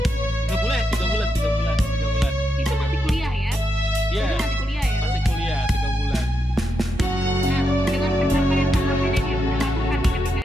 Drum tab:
HH |x-x-x-x-x-x-x-x-|x-x-x-x-x-x-----|x-x-x-x-x-x-x-xx|
SD |----r-------r---|----r-------o-oo|----r-------r---|
BD |o-------o-o---o-|--------o-o-----|o-------o-o---o-|